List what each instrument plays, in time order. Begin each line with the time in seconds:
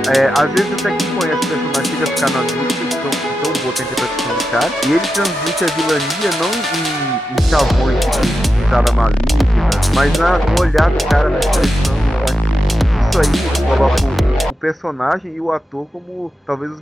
Already playing: string section G#2 D#3 B3 G#4, grand piano F#4, riser
0.04 closed hi-hat
0.15 closed hi-hat
0.36 closed hi-hat
0.57 string section E2 E3 G#4, grand piano G#4, snare, closed hi-hat
0.68 grand piano B3
0.78 grand piano B3, closed hi-hat
0.89 grand piano G#4
1.00 grand piano B3, snare, closed hi-hat
1.11 grand piano B3
1.21 grand piano B3, closed hi-hat
1.32 grand piano B4
1.42 grand piano B3, snare, closed hi-hat
1.53 grand piano B3
1.74 grand piano B3, closed hi-hat, shaker
1.85 grand piano B3, snare, closed hi-hat, shaker
1.96 grand piano B3
2.06 grand piano C#5, closed hi-hat
2.17 grand piano B3, shaker
2.27 grand piano B3, snare, closed hi-hat
2.38 grand piano G#4
2.49 grand piano B3, closed hi-hat
2.60 grand piano B3
2.70 snare, closed hi-hat
2.81 grand piano B3
2.91 grand piano E4, closed hi-hat, shaker
3.02 grand piano B3
3.12 grand piano B3, snare, closed hi-hat
3.23 grand piano G#4
3.45 closed hi-hat
3.55 snare, closed hi-hat
3.76 closed hi-hat, shaker
3.97 string section D2 D3 A3 E4, grand piano A4, snare, closed hi-hat
4.09 grand piano D4
4.19 grand piano D4, snare, closed hi-hat
4.30 grand piano B4
4.40 grand piano D4, snare, closed hi-hat
4.51 grand piano D4
4.61 grand piano D4, snare, closed hi-hat
4.72 grand piano C#5
4.83 grand piano D4, snare, closed hi-hat
4.93 grand piano D4
5.04 snare
5.15 grand piano D4, closed hi-hat, shaker
5.25 grand piano D4, snare, closed hi-hat, shaker
5.36 grand piano D4
5.46 grand piano D5, snare, closed hi-hat
5.57 grand piano D4, shaker
5.68 grand piano D4, snare, closed hi-hat
5.79 grand piano A4, snare
5.89 grand piano D4, snare, closed hi-hat
6.00 grand piano D4, snare
6.10 snare, closed hi-hat
6.21 grand piano D4, snare
6.31 grand piano E4, snare, closed hi-hat, shaker
6.43 grand piano D4, snare
6.53 grand piano D4, snare, closed hi-hat, swell
6.64 grand piano D4, snare
6.74 snare
6.85 snare, closed hi-hat
7.38 wobble bass F#1, kick, crash, impact
7.59 closed hi-hat
7.70 kick
8.02 closed hi-hat
8.13 shaker
8.23 detuned saw bass F#1, snare
8.44 detuned saw bass A1, kick, closed hi-hat, shaker
8.87 closed hi-hat
9.29 detuned saw bass A1, closed hi-hat
9.40 kick
9.72 detuned saw bass F#1, closed hi-hat
9.83 shaker
9.93 snare
10.14 wobble bass F#1, closed hi-hat
10.47 detuned saw bass A1
10.57 kick, closed hi-hat
10.78 wobble bass F#1, kick
11.00 closed hi-hat
11.11 kick
11.42 closed hi-hat
11.53 shaker
11.64 detuned saw bass F#1, snare
11.85 detuned saw bass A1, kick, closed hi-hat, shaker
12.27 closed hi-hat
12.44 detuned saw bass G#1
12.70 detuned saw bass A1, closed hi-hat
12.81 kick
13.12 detuned saw bass F#1, closed hi-hat
13.23 shaker
13.34 wobble bass C#2, snare
13.55 closed hi-hat
13.97 detuned saw bass F#1, kick, closed hi-hat
14.19 wobble bass F#1, kick
14.40 closed hi-hat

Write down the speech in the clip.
É, às vezes até quem conhece o personagem chega a ficar na dúvida de tão, de tão boa que é a interpretação do cara. E ele transmite a vilania não em, em, em chavões, tipo risada maligna, mas na, no olhar do cara, na expressão. Eu acho que isso aí coloca o, o, personagem e o ator como talvez os